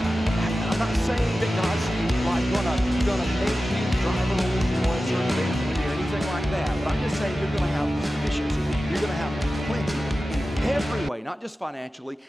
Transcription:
Already playing: distorted electric guitar A2 E3 A3
0.03 fingered electric bass E2, crash
0.26 fingered electric bass A1, distorted electric guitar A2 E3 A3, kick, crash
0.49 fingered electric bass A1, crash
0.72 fingered electric bass A1, snare, crash
0.95 fingered electric bass E2, kick, crash
1.18 fingered electric bass A2, kick, crash
1.40 fingered electric bass A2, distorted electric guitar E3 A3, crash
1.44 distorted electric guitar A2
1.63 fingered electric bass E2, distorted electric guitar A2 E3 A3, snare, crash
1.86 fingered electric bass A1, crash
2.09 fingered electric bass B1, distorted electric guitar B2 F#3 B3, kick, crash
2.32 fingered electric bass B1, crash
2.54 fingered electric bass B1, snare, crash
2.78 fingered electric bass B1, kick, crash
2.90 snare
3.00 fingered electric bass B1, kick, crash
3.23 fingered electric bass B1, distorted electric guitar B2 F#3 B3, crash
3.47 fingered electric bass B1, distorted electric guitar B2 F#3 B3, snare, crash
3.71 fingered electric bass F#2, crash
3.91 fingered electric bass B1, distorted electric guitar B2 F#3 B3, kick, crash
4.16 fingered electric bass B1, crash
4.38 fingered electric bass B1, snare, crash
4.61 fingered electric bass F#2, kick, crash
4.73 snare
4.84 fingered electric bass B2, kick, crash
5.05 distorted electric guitar B2 F#3 B3, fingered electric bass B2, crash
5.29 fingered electric bass F#2, distorted electric guitar B2 F#3 B3, snare, crash
5.53 fingered electric bass C#2, crash
5.75 fingered electric bass D2, distorted electric guitar D3 A3 D4, kick, open hi-hat
5.87 snare
6.00 fingered electric bass D2
6.21 fingered electric bass D2, snare, open hi-hat
6.44 fingered electric bass D2, kick
6.66 fingered electric bass D2, kick, open hi-hat
6.89 fingered electric bass D2, distorted electric guitar D3 A3 D4, kick
7.11 fingered electric bass D2, distorted electric guitar D3 A3 D4, snare, open hi-hat
7.36 fingered electric bass D2
7.56 fingered electric bass D2, distorted electric guitar D3 A3 D4, kick, open hi-hat
7.81 fingered electric bass D2
8.03 fingered electric bass D2, snare, open hi-hat
8.27 fingered electric bass D2, kick
8.50 fingered electric bass D2, kick, open hi-hat
8.72 fingered electric bass D2, distorted electric guitar D3 A3 D4, kick
8.94 fingered electric bass D2, distorted electric guitar D3 A3 D4, snare, open hi-hat
9.19 fingered electric bass D2
9.41 fingered electric bass D2, distorted electric guitar D3 A3 D4, kick, open hi-hat
9.53 snare
9.66 fingered electric bass D2
9.87 fingered electric bass D2, snare, open hi-hat
10.11 fingered electric bass D2, kick
10.33 fingered electric bass D2, kick, open hi-hat
10.56 fingered electric bass D2, distorted electric guitar D3 A3 D4, kick
10.79 fingered electric bass D2, distorted electric guitar D3 A3 D4, snare, open hi-hat
11.04 fingered electric bass D2

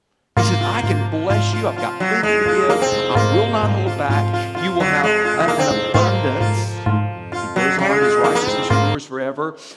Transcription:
0.37 tanpura C3, sitar A#3, tabla na, tabla ge
0.61 sitar F4
0.83 sitar F4, tabla tin, tabla ge
0.99 tanpura F3
1.30 sitar F4, tabla na, tabla ge
1.53 sitar F4
1.61 tanpura F3
1.77 sitar F4, tabla na
2.00 sitar F#3
2.23 tanpura F2, sitar G#3, tabla te
2.34 tabla te
2.46 sitar F4, tabla ke
2.57 tabla te
2.69 sitar A#3, tabla te
2.81 sitar C4, tabla te
2.85 tanpura C3
2.92 tabla ke
3.04 tabla te
3.15 sitar A#3, tabla na, tabla ge
3.47 tanpura F3
3.63 tabla tin, tabla ge
3.86 sitar F4
4.09 tanpura F3, sitar F4, tabla na, tabla ge
4.33 sitar F4
4.55 sitar F4, tabla na
4.72 tanpura F2
4.80 sitar F#3
5.01 sitar G#3, tabla tin
5.25 sitar F4
5.33 tanpura C3
5.47 sitar A#3, tabla te
5.59 sitar C4, tabla te
5.71 tabla ke
5.82 tabla te
5.94 tanpura F3, sitar A#3, tabla na, tabla ge
6.40 sitar F4, tabla tin, tabla ge
6.56 tanpura F3
6.86 tabla na, tabla ge
7.16 tanpura F2
7.32 sitar F4, tabla na
7.56 sitar F#3
7.78 tanpura C3, sitar G#3, tabla tin
8.02 sitar F4
8.24 sitar A#3, tabla te
8.35 tanpura F3, sitar C4, tabla te
8.47 tabla ke
8.59 tabla te
8.70 sitar A#3, tabla na, tabla ge

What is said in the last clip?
He says, I can bless you. I've got plenty to give. I will not hold back. You will have a, an abundance. He goes on, his righteousness endures forever.